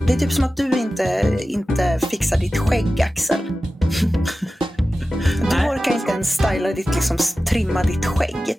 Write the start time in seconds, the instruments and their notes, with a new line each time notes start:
0.07 fingered electric bass E2, clean electric guitar G#3 D4 G4 B4, kick, closed hi-hat
0.26 snare, high conga
0.40 kick, closed hi-hat
0.57 muted clean electric guitar stroke, muted fingered electric bass stroke, snare
0.72 clean electric guitar G#3 D4 G4 B4, snare, closed hi-hat, muted conga
0.91 muted conga, high conga
1.04 muted clean electric guitar stroke, muted fingered electric bass stroke, closed hi-hat, high conga, low conga
1.22 fingered electric bass G#2, clean electric guitar G#3 D4 G4 B4, kick, snare, low conga
1.38 closed hi-hat, muted conga
1.54 muted clean electric guitar stroke, muted fingered electric bass stroke
1.69 fingered electric bass B1, clean electric guitar G#3 D4 G4 B4, closed hi-hat
1.88 muted clean electric guitar stroke
2.02 muted clean electric guitar stroke, snare, closed hi-hat, high conga
2.20 fingered electric bass G#1, muted clean electric guitar stroke, muted conga
2.34 fingered electric bass G1, kick, open hi-hat, high conga, low conga
2.53 fingered electric bass G#1, clean electric guitar G#3 D4 G4 B4, snare
2.67 fingered electric bass A1, clean electric guitar G3 C#4 E4 B4, kick, closed hi-hat
2.85 snare, muted conga, high conga
2.99 kick, closed hi-hat
3.17 muted fingered electric bass stroke, muted clean electric guitar stroke, snare
3.31 clean electric guitar G3 C#4 E4 B4, snare, closed hi-hat, muted conga
3.49 muted conga, high conga
3.63 muted fingered electric bass stroke, muted clean electric guitar stroke, closed hi-hat, high conga, low conga
3.81 fingered electric bass E2, clean electric guitar G3 C#4 E4 B4, kick, snare, low conga
3.96 fingered electric bass E2, muted clean electric guitar stroke, closed hi-hat
4.14 clean electric guitar G3 C#4 E4 B4, kick, muted conga
4.28 muted clean electric guitar stroke, closed hi-hat
4.46 muted clean electric guitar stroke
4.60 muted clean electric guitar stroke, snare, closed hi-hat, high conga
4.79 fingered electric bass A1, muted clean electric guitar stroke, kick, muted conga
4.93 fingered electric bass E1, open hi-hat, high conga, low conga
5.11 fingered electric bass D#1, clean electric guitar G3 C#4 E4 B4, snare
5.25 fingered electric bass E1, clean electric guitar G#3 D4 G4 B4, kick, closed hi-hat, muted conga
5.44 horn section B3 G#4 B4, snare, muted conga, high conga
5.58 kick, closed hi-hat
5.76 horn section B3 D4 G4, muted fingered electric bass stroke, muted clean electric guitar stroke, snare
5.89 clean electric guitar G#3 D4 G4 B4, horn section B3 D4 G#4, snare, closed hi-hat, muted conga
6.08 horn section B3 G#4 B4, muted conga, high conga
6.22 muted clean electric guitar stroke, muted fingered electric bass stroke, open hi-hat, high conga, low conga
6.40 fingered electric bass G#1, clean electric guitar G#3 D4 G4 B4, horn section B3 D4 G4, kick, snare, low conga
6.54 clean electric guitar G#3 D4 G4 B4, closed hi-hat
6.72 muted clean electric guitar stroke, muted fingered electric bass stroke, muted conga
6.86 fingered electric bass B1, horn section G#3 B3 E4, clean electric guitar G#3 D4 G4 B4, closed hi-hat
7.05 muted clean electric guitar stroke
7.19 muted clean electric guitar stroke, snare, closed hi-hat, muted conga, high conga
7.37 fingered electric bass E1, muted clean electric guitar stroke, muted conga
7.51 fingered electric bass E1, kick, open hi-hat, high conga, low conga
7.69 fingered electric bass D#1, clean electric guitar G#3 D4 G4 B4, snare
7.83 fingered electric bass E1, clean electric guitar G#3 D4 G4 B4, kick, closed hi-hat
8.02 horn section B3 G#4 B4, snare, muted conga, high conga
8.16 kick, closed hi-hat
8.34 horn section B3 D4 G#4, muted clean electric guitar stroke, muted fingered electric bass stroke, snare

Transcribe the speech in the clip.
Det är typ som att du inte, inte fixar ditt skägg, Axel. Du Nej, orkar det inte ens styla ditt, liksom trimma ditt skägg.